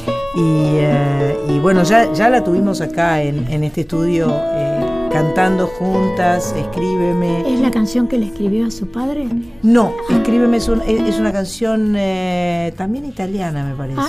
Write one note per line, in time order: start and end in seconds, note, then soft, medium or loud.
0.07 0.84 B2 medium
0.07 0.63 C#5 loud
0.38 1.19 A4 medium
0.58 1.74 D#4 soft
0.65 0.91 F#4 medium
0.91 1.68 B3 medium
0.91 1.47 C#5 medium
1.20 2.31 A4 medium
1.49 2.59 F#4 medium
1.71 2.50 F#2 medium
1.76 3.42 D#4 medium
2.56 3.34 B3 medium
3.38 4.17 B2 medium
3.92 4.25 D4 soft
4.25 4.75 B3 medium
4.25 5.67 E4 medium
4.76 6.73 B3 soft
4.82 5.09 F#4 medium
5.07 5.85 F#2 medium
5.07 5.93 B4 medium
5.37 6.77 A4 medium
5.92 6.43 A2 medium
5.92 6.21 B4 medium
6.23 6.77 C#5 medium
6.43 6.75 G#2 medium
6.75 7.53 F#2 medium
6.75 9.80 A#4 medium
7.28 10.09 E4 soft
7.59 8.37 A#3 medium
8.46 9.23 F#2 medium
9.31 10.07 A#3 medium
9.82 10.10 A#4 soft
10.12 10.90 F#2 medium
10.12 11.31 C#4 soft
10.12 10.97 E4 soft
10.12 11.31 F#4 soft
10.97 11.31 A#3 medium
10.97 11.31 E4 medium